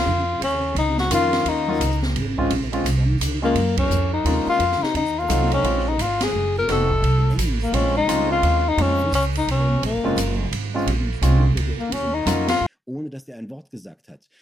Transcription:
Already playing: F4
0.06 F2
0.41 D#2 C#4, ride
0.75 C#2 D#4, ride
0.98 F#4, snare
1.10 F2 D#3 A#3 C#4 F4, hi-hat pedal, ride
1.14 F4
1.33 snare, ride
1.45 D#2 D#4, ride
1.67 F#3 A#3 C#4 F4
1.80 C#2, hi-hat pedal, ride
2.02 snare
2.15 G#1, ride
2.38 G#3 C4 C#4 F4, kick
2.50 A#1, ride
2.72 G#3 C4 C#4 F4, ride
2.85 C2, hi-hat pedal, ride
3.20 C#2, hi-hat pedal, ride
3.42 G#3 A#3 C#4 F4
3.54 F#2, ride
3.77 C#4, kick, ride
3.90 F2, hi-hat pedal
4.13 D#4
4.24 D#2 G#3 A#3 C#4 F4, ride
4.46 F4, muted upright bass stroke
4.59 F2, ride
4.72 snare
4.81 D#4, muted upright bass stroke, snare
4.94 D#2 D#4, ride
5.19 F4
5.28 C2 F#3 A3 C4 D#4, hi-hat pedal, ride
5.52 C#4, ride
5.63 A#1 G#3 C4 C#4 F4, ride
5.88 D#4
5.98 G#1 F4, hi-hat pedal, ride
6.20 G#4, snare, ride
6.33 F#1
6.58 A#4
6.67 F1 A3 C4 D#4 F#4, snare, ride
6.72 A4
6.91 kick
7.02 C2, ride
7.37 A1, hi-hat pedal, ride
7.63 A#3
7.72 A#1 G#3 C4 C#4 F4, ride
7.97 D#4
8.07 C#2 G#3 C4 C#4 F4, hi-hat pedal, ride
8.32 F4
8.42 D#2, ride
8.68 D#4
8.77 F2 G#3 C4 C#4 F4, ride
8.81 C#4
9.11 C#2 C#4, hi-hat pedal, ride
9.35 D#4, ride
9.47 C2, ride
9.51 C#4
9.82 A#1, ride
9.86 A#3
9.93 G#1
10.04 F1 G#3 C4 C#4 F4
10.16 F#1, hi-hat pedal, ride
10.51 G#1, ride
10.74 G#3 C4 C#4 F4
10.86 A#1, ride
11.21 C2 G#3 C4 C#4 F4, hi-hat pedal, ride
11.56 C#2, ride
11.78 A#3, muted upright bass stroke
11.91 D#2 C#4, ride
12.14 D#4
12.26 F2 F#3 A#3 C#4 F4, snare, hi-hat pedal, ride
12.48 F4, snare, ride
12.61 F#2

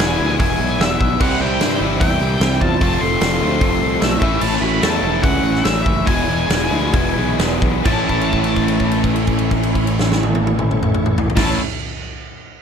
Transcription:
Already playing: E2 B2 E3 G#3 B3 E4 B4 G#5
0.00 E1, snare
0.19 D2 E2 B2 E3 G#3 B3 E4
0.40 E1 E4 G#5, kick, open hi-hat
0.60 B1
0.80 E1 B3 E5, snare, open hi-hat
1.01 B1, kick
1.20 C2 C3 E3 G3 C4 E4 C5 F#5, kick, crash
1.40 C2 C3 G3 C4 E4 G5
1.60 G2 C3 G3 C4, snare, open hi-hat
1.81 G1 C3 E3 G3 C4 E4
2.01 E2 C3 G3 C4 E4 G5, kick, open hi-hat
2.20 C2 C3 G3 C4
2.40 C2 C3 G3 C4, snare, open hi-hat
2.52 snare
2.61 E2 C3 G3 C4 F4 A5, kick
2.80 F1 F2 C3 F3 A3 C4 F4 C5, kick, open hi-hat
2.84 A3
3.01 F1 F2 C3 F3 A4 C6
3.21 F1 F2 C3 F3 A4 C6, snare, open hi-hat
3.40 D2 F2 C3 F3 A3 C4 F4
3.61 F1 F2 C3 F3, kick, open hi-hat
3.82 C2 F2 C3 F3
4.01 B1 F2 C3 F3 A3 E5, snare, open hi-hat
4.21 A1 A2 E3 A3 C#4 E4 C#5, kick
4.41 A1 A2 E3 A3 E4 A5, crash
4.61 A1 A2 E3 A3 F#4 B5
4.81 E2 A2 E3 A3 C#4 E4 A5, snare, open hi-hat
5.02 E1 A2 E3 A3
5.23 C#2 A2 E3 A3 C#4 F#5, kick, open hi-hat
5.43 A1 A2 E3 A3
5.55 snare
5.64 A1 A2 E3 A3 E5, snare, open hi-hat
5.86 F#1 A2 E3 A3, kick
6.05 E1 E2 B2 E3 G#3 B3 E4 B4 G#5, kick, open hi-hat
6.28 E1 E2 B2 E3
6.50 E1 E2 B2 E3, snare, open hi-hat
6.70 D2 E2 B2 E3 G#3 B3 E4
6.93 E1 E2 B2 E3, kick, open hi-hat
7.16 B1 E2 B2 E3
7.39 E1 E2 B2 E3, snare, open hi-hat
7.62 B1 E2 B2 E3, kick
7.83 A1 A2 E3 A3 C#4 E4 C#5 A5, kick, crash
7.88 E3 A3
8.09 kick, crash
8.21 crash
8.33 kick, crash
8.44 crash
8.56 kick, crash
8.68 crash
8.80 kick, crash
8.92 crash
9.04 kick, crash
9.16 crash
9.27 kick, crash
9.39 crash
9.51 kick, crash
9.63 crash
9.75 kick, crash
9.87 crash
9.99 snare
10.12 snare
10.23 high tom
10.35 high tom
10.47 high tom
10.59 mid tom
10.71 mid tom
10.83 mid tom
10.95 mid tom
11.06 mid tom
11.18 floor tom
11.30 floor tom
11.35 A1 A2 E3 A3 C#4 E4 C#5 A5, kick, snare, crash
11.40 A3 E4

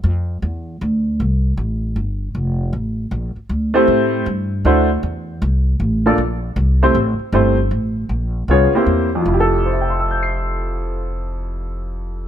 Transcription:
0.04 F2
0.42 E2
0.81 D2
1.20 C2
1.57 A1
1.96 G1
2.35 F1
2.73 A1
3.11 A#1
3.36 muted upright bass stroke
3.49 D2
3.74 A3 C4 E4 G4 C5
3.88 A2
4.26 G2
4.65 D2 A3 D4 E4 F#4 C5
5.03 E2
5.42 C2
5.80 A1
6.06 A#3 D4 F4 A4 D5
6.18 A#1
6.56 C2
6.83 A3 C4 E4 G4 C5
6.95 A1
7.19 muted upright bass stroke
7.32 G1 A3 C4 E4 G4 C5
7.71 A1
8.09 A#1
8.48 C2 B3 C#4 F4 G#4 C#5
8.73 A#3 C4 E4 G4 C5, muted upright bass stroke
8.86 E2
9.15 F2
9.21 F3
9.26 F1 E4
9.34 G4
9.40 A4
9.66 C5
9.73 E5
9.81 G5
9.90 C6
10.00 E6
10.11 G6
10.23 C7

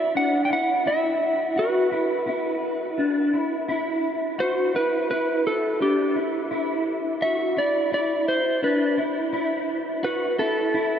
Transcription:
Already playing: E4 E5
0.15 D4 F#5
0.45 G5
0.50 E4 F#5
0.86 E4 E5
1.56 F#4 B4
1.91 E4
2.27 E4
2.98 D4
3.33 E4
3.68 E4
4.38 F#4 C5
4.74 E4 B4
5.10 E4 B4
5.47 A4
5.80 D4 G4
6.15 E4
6.51 E4
7.21 F#4 E5
7.57 E4 D5
7.92 E4 D5
8.28 C5
8.62 D4 B4
8.97 E4
9.33 E4
10.03 F#4 B4
10.39 E4 A4
10.74 E4

